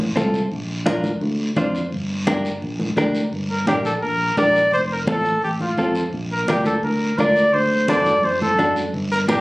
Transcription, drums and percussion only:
0.17 high conga medium
0.17 short guiro medium
0.34 short guiro medium
0.52 long guiro medium
0.69 high conga soft
0.86 high conga medium
0.86 short guiro medium
1.04 high conga medium
1.04 short guiro medium
1.21 high conga soft
1.21 long guiro medium
1.56 high conga medium
1.56 short guiro medium
1.75 short guiro medium
1.92 long guiro medium
2.09 high conga soft
2.27 high conga medium
2.27 short guiro medium
2.45 short guiro medium
2.62 high conga soft
2.62 long guiro medium
2.80 high conga medium
2.97 high conga medium
2.97 short guiro medium
3.15 short guiro medium
3.33 long guiro medium
3.50 high conga soft
3.67 high conga medium
3.67 short guiro medium
3.85 short guiro medium
4.02 high conga soft
4.02 long guiro medium
4.37 high conga medium
4.37 short guiro medium
4.55 short guiro medium
4.72 long guiro medium
4.90 high conga soft
5.07 high conga medium
5.07 short guiro medium
5.25 short guiro medium
5.43 high conga soft
5.43 long guiro medium
5.60 high conga medium
5.78 high conga medium
5.78 short guiro medium
5.95 short guiro medium
6.13 long guiro medium
6.31 high conga soft
6.48 high conga medium
6.48 short guiro medium
6.65 high conga medium
6.65 short guiro medium
6.83 high conga soft
6.83 long guiro medium
7.18 high conga medium
7.18 short guiro medium
7.36 short guiro medium
7.54 long guiro medium
7.71 high conga soft
7.88 high conga medium
7.88 short guiro medium
8.06 high conga medium
8.06 short guiro medium
8.23 high conga soft
8.23 long guiro medium
8.42 high conga medium
8.59 high conga medium
8.59 short guiro medium
8.76 short guiro medium
8.94 long guiro medium
9.11 high conga soft
9.29 high conga medium
9.29 short guiro medium

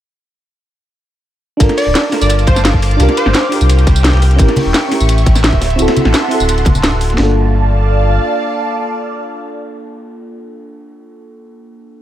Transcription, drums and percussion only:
1.60 kick loud
1.60 closed hi-hat medium
1.60 ride medium
1.60 tambourine soft
1.69 snare soft
1.69 closed hi-hat soft
1.77 closed hi-hat medium
1.77 open hi-hat medium
1.77 tambourine soft
1.95 snare loud
1.95 closed hi-hat loud
1.95 ride medium
1.95 tambourine soft
2.12 snare soft
2.12 open hi-hat medium
2.12 ride medium
2.21 tambourine medium
2.29 closed hi-hat loud
2.29 ride medium
2.29 tambourine soft
2.39 closed hi-hat soft
2.39 tambourine soft
2.47 kick loud
2.47 closed hi-hat medium
2.47 ride medium
2.47 tambourine soft
2.55 snare soft
2.55 tambourine medium
2.65 snare loud
2.65 closed hi-hat loud
2.65 ride medium
2.65 tambourine medium
2.74 kick medium
2.74 snare medium
2.82 open hi-hat medium
2.82 ride medium
2.82 tambourine soft
2.91 closed hi-hat soft
3.00 closed hi-hat medium
3.00 ride medium
3.00 tambourine soft
3.09 snare soft
3.09 closed hi-hat soft
3.17 closed hi-hat medium
3.17 ride medium
3.17 tambourine soft
3.26 snare medium
3.34 snare loud
3.34 closed hi-hat loud
3.34 ride medium
3.34 tambourine soft
3.44 snare soft
3.52 open hi-hat medium
3.52 ride medium
3.61 tambourine medium
3.69 closed hi-hat medium
3.69 ride medium
3.69 tambourine soft
3.79 closed hi-hat soft
3.79 tambourine soft
3.87 kick loud
3.87 closed hi-hat medium
3.87 ride medium
3.87 tambourine soft
3.96 tambourine medium
4.04 snare loud
4.04 closed hi-hat loud
4.04 ride medium
4.04 tambourine soft
4.09 snare medium
4.09 ride medium
4.13 snare medium
4.13 ride medium
4.17 snare medium
4.17 ride medium
4.22 open hi-hat medium
4.22 ride medium
4.22 tambourine soft
4.30 snare soft
4.30 closed hi-hat soft
4.38 kick loud
4.38 closed hi-hat medium
4.38 ride medium
4.38 tambourine soft
4.48 snare soft
4.48 closed hi-hat soft
4.56 closed hi-hat medium
4.56 open hi-hat medium
4.56 tambourine soft
4.56 high conga medium
4.74 snare loud
4.74 closed hi-hat medium
4.74 ride medium
4.74 tambourine soft
4.92 snare soft
4.92 open hi-hat medium
4.92 ride medium
5.00 tambourine medium
5.09 closed hi-hat medium
5.09 ride medium
5.09 tambourine soft
5.18 closed hi-hat soft
5.18 tambourine soft
5.26 kick loud
5.26 closed hi-hat medium
5.26 ride medium
5.26 tambourine soft
5.35 snare medium
5.35 snare soft
5.35 tambourine medium
5.44 snare loud
5.44 closed hi-hat medium
5.44 ride medium
5.44 tambourine soft
5.52 kick medium
5.52 snare medium
5.61 snare loud
5.61 open hi-hat medium
5.61 ride medium
5.61 tambourine soft
5.70 closed hi-hat soft
5.78 closed hi-hat medium
5.78 ride medium
5.78 tambourine soft
5.88 snare loud
5.88 snare soft
5.88 closed hi-hat soft
5.88 ride medium
5.97 closed hi-hat medium
5.97 tambourine soft
5.97 high conga medium
6.05 snare medium
6.05 ride medium
6.14 snare loud
6.14 closed hi-hat medium
6.14 ride medium
6.14 tambourine soft
6.23 snare soft
6.31 open hi-hat medium
6.31 ride medium
6.40 tambourine medium
6.48 closed hi-hat medium
6.48 ride medium
6.48 tambourine soft
6.58 closed hi-hat soft
6.58 tambourine soft
6.65 kick loud
6.65 closed hi-hat medium
6.65 ride medium
6.65 tambourine soft
6.65 high conga loud
6.75 tambourine medium
6.75 high conga medium
6.83 snare loud
6.83 closed hi-hat medium
6.83 ride medium
6.83 tambourine soft
6.93 snare soft
7.01 open hi-hat medium
7.01 ride medium
7.01 tambourine soft
7.10 snare soft
7.10 closed hi-hat soft
7.18 snare loud

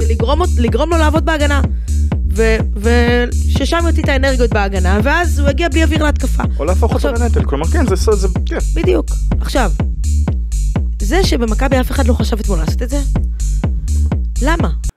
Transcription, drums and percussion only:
0.20 kick loud
0.44 open hi-hat medium
0.68 kick loud
0.92 open hi-hat medium
1.16 kick loud
1.40 open hi-hat medium
1.64 kick loud
1.88 open hi-hat medium
2.12 kick loud
2.36 open hi-hat medium
2.60 kick loud
2.84 open hi-hat medium
3.08 kick loud
3.32 open hi-hat medium
3.56 kick loud
3.80 open hi-hat medium
4.04 kick loud
4.28 open hi-hat medium
4.52 kick loud
4.76 open hi-hat medium
5.00 kick loud
5.24 open hi-hat medium
5.48 kick loud
5.72 open hi-hat medium
5.96 kick loud
6.20 open hi-hat medium
6.44 kick loud
6.68 open hi-hat medium
6.92 kick loud
7.16 open hi-hat medium
7.40 kick loud
7.64 open hi-hat medium
7.88 kick loud
8.12 open hi-hat medium
8.36 kick loud
8.60 open hi-hat medium
8.84 kick loud
9.08 open hi-hat medium
9.32 kick loud
9.56 open hi-hat medium
9.80 kick loud
10.04 open hi-hat medium
10.28 kick loud
10.52 open hi-hat medium
10.76 kick loud
11.00 open hi-hat medium
11.24 kick loud
11.48 open hi-hat medium
11.72 kick loud
11.96 open hi-hat medium
12.20 kick loud
12.44 open hi-hat medium
12.68 kick loud
12.92 open hi-hat medium
13.16 kick loud
13.40 open hi-hat medium
13.64 kick loud
13.88 open hi-hat medium
14.12 kick loud
14.36 open hi-hat medium
14.60 kick loud
14.84 open hi-hat medium

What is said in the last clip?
זה לגרום, לגרום לו לעבוד בהגנה. וששם יוציא את האנרגיות בהגנה, ואז הוא יגיע בלי אוויר להתקפה. או להפוך אותו עכשיו- לנטל. כלומר, כן, זה סוד, זה, כן. בדיוק. עכשיו, זה שבמכבי אף אחד לא חשב אתמול לעשות את זה, למה?